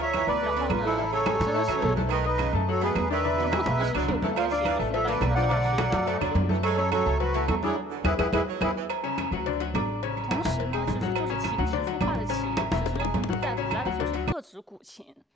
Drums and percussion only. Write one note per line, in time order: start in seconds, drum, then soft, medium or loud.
0.00 high conga soft
0.00 low agogo medium
0.14 high conga medium
0.14 low timbale medium
0.14 low agogo loud
0.14 claves medium
0.28 high conga soft
0.28 low agogo medium
0.43 high conga soft
0.56 high conga soft
0.56 low agogo medium
0.70 high conga medium
0.70 low timbale medium
0.70 low agogo loud
0.70 claves medium
0.98 high conga soft
0.98 low agogo medium
1.12 high conga soft
1.12 low agogo medium
1.26 high conga loud
1.26 low timbale medium
1.26 low agogo loud
1.26 claves medium
1.40 high conga medium
1.40 low agogo medium
1.55 high conga soft
1.68 high conga soft
1.68 low agogo loud
1.68 claves medium
1.82 high conga medium
1.82 low timbale medium
1.82 low agogo medium
1.97 high conga medium
2.10 high conga soft
2.10 low agogo loud
2.10 claves medium
2.24 high conga soft
2.24 low agogo medium
2.38 high conga medium
2.38 low timbale medium
2.38 low agogo loud
2.38 claves medium
2.53 high conga soft
2.53 low agogo medium
2.67 high conga soft
2.81 high conga soft
2.81 low agogo medium
2.95 high conga medium
2.95 low timbale medium
2.95 low agogo loud
2.95 claves medium
3.24 high conga soft
3.24 low agogo medium
3.38 high conga soft
3.38 low agogo medium
3.52 high conga loud
3.52 low timbale medium
3.52 low agogo loud
3.52 claves medium
3.66 high conga loud
3.66 low agogo medium
3.80 high conga soft
3.94 high conga soft
3.94 low agogo loud
3.94 claves medium
4.08 high conga medium
4.08 low timbale medium
4.08 low agogo medium
4.22 high conga medium
4.36 cowbell loud
4.36 high conga soft
4.36 low agogo loud
4.36 claves medium
4.51 high conga soft
4.51 low agogo medium
4.65 cowbell medium
4.65 high conga medium
4.65 low timbale medium
4.65 low agogo loud
4.65 claves medium
4.79 high conga soft
4.79 low agogo medium
4.93 cowbell loud
4.93 high conga soft
5.07 cowbell medium
5.07 high conga soft
5.07 low agogo medium
5.21 cowbell medium
5.21 high conga medium
5.21 low timbale medium
5.21 low agogo loud
5.21 claves medium
5.50 cowbell loud
5.50 high conga soft
5.50 low agogo medium
5.64 high conga soft
5.64 low agogo medium
5.78 cowbell medium
5.78 high conga loud
5.78 low timbale medium
5.78 low agogo loud
5.78 claves medium
5.92 cowbell medium
5.92 high conga medium
5.92 low agogo medium
6.07 cowbell loud
6.07 high conga soft
6.21 high conga soft
6.21 low agogo loud
6.21 claves medium
6.35 cowbell medium
6.35 high conga medium
6.35 low timbale medium
6.35 low agogo medium
6.49 high conga medium
6.63 cowbell loud
6.63 high conga soft
6.63 low agogo loud
6.63 claves medium
6.78 high conga soft
6.78 low agogo medium
6.92 cowbell medium
6.92 high conga medium
6.92 low timbale medium
6.92 low agogo loud
6.92 claves medium
7.06 high conga soft
7.06 low agogo medium
7.20 cowbell loud
7.20 high conga soft
7.34 cowbell medium
7.34 high conga soft
7.34 low agogo medium
7.48 cowbell medium
7.48 high conga medium
7.48 low timbale medium
7.48 low agogo loud
7.48 claves medium
7.63 high conga medium
8.05 cowbell loud
8.05 high conga loud
8.05 high timbale loud
8.05 claves loud
8.19 cowbell loud
8.19 high conga loud
8.19 high timbale loud
8.19 claves loud
8.33 cowbell loud
8.33 high conga loud
8.33 high timbale loud
8.33 claves loud
8.61 cowbell loud
8.61 high conga loud
8.61 high timbale loud
8.61 claves loud
8.90 cowbell loud
8.90 high conga soft
8.90 low agogo loud
8.90 claves medium
9.04 high conga soft
9.04 low agogo medium
9.18 cowbell medium
9.18 high conga medium
9.18 low timbale medium
9.18 low agogo loud
9.18 claves medium
9.32 high conga soft
9.32 low agogo medium
9.46 cowbell loud
9.46 high conga soft
9.60 cowbell medium
9.60 high conga soft
9.60 low agogo medium
9.75 cowbell medium
9.75 high conga medium
9.75 low timbale medium
9.75 low agogo loud
9.75 claves medium
10.03 cowbell loud
10.03 high conga soft
10.03 low agogo medium
10.17 high conga soft
10.17 low agogo medium
10.31 cowbell medium
10.31 high conga loud
10.31 low timbale medium
10.31 low agogo loud
10.31 claves medium
10.45 cowbell medium
10.45 high conga medium
10.45 low agogo medium
10.60 cowbell loud
10.60 high conga soft
10.73 high conga soft
10.73 low agogo loud
10.73 claves medium
10.87 cowbell medium
10.87 high conga medium
10.87 low timbale medium
10.87 low agogo medium
11.01 high conga medium
11.16 cowbell loud
11.16 high conga soft
11.16 low agogo loud
11.16 claves medium
11.30 high conga soft
11.30 low agogo medium
11.44 cowbell medium
11.44 high conga medium
11.44 low timbale medium
11.44 low agogo loud
11.44 claves medium
11.58 high conga soft
11.58 low agogo medium
11.72 cowbell loud
11.72 high conga soft
11.87 cowbell medium
11.87 high conga soft
11.87 low agogo medium
12.01 cowbell medium
12.01 high conga medium
12.01 low timbale medium
12.01 low agogo loud
12.01 claves medium
12.15 high conga medium
12.29 cowbell loud
12.29 high conga soft
12.29 low agogo medium
12.43 high conga soft
12.43 low agogo medium
12.57 cowbell medium
12.57 high conga loud
12.57 low timbale medium
12.57 low agogo loud
12.57 claves medium
12.72 cowbell medium
12.72 high conga loud
12.72 low agogo medium
12.86 cowbell loud
12.86 high bongo medium
12.86 high conga soft
12.95 high bongo medium
13.00 high conga soft
13.00 low agogo loud
13.00 claves medium
13.05 low bongo loud
13.14 cowbell medium
13.14 high conga medium
13.14 low timbale medium
13.14 low agogo medium
13.24 low bongo medium
13.29 high conga medium
13.33 low bongo loud
13.42 cowbell loud
13.42 high conga soft
13.42 low agogo loud
13.42 claves medium
13.57 high conga soft
13.57 low agogo medium
13.71 cowbell medium
13.71 high conga medium
13.71 low timbale medium
13.71 low agogo loud
13.71 claves medium
13.85 high conga soft
13.85 low agogo medium
14.00 cowbell loud
14.00 high conga soft
14.13 cowbell medium
14.13 high conga soft
14.13 low agogo medium
14.28 cowbell medium
14.28 high conga medium
14.28 low timbale medium
14.28 low agogo loud
14.28 claves medium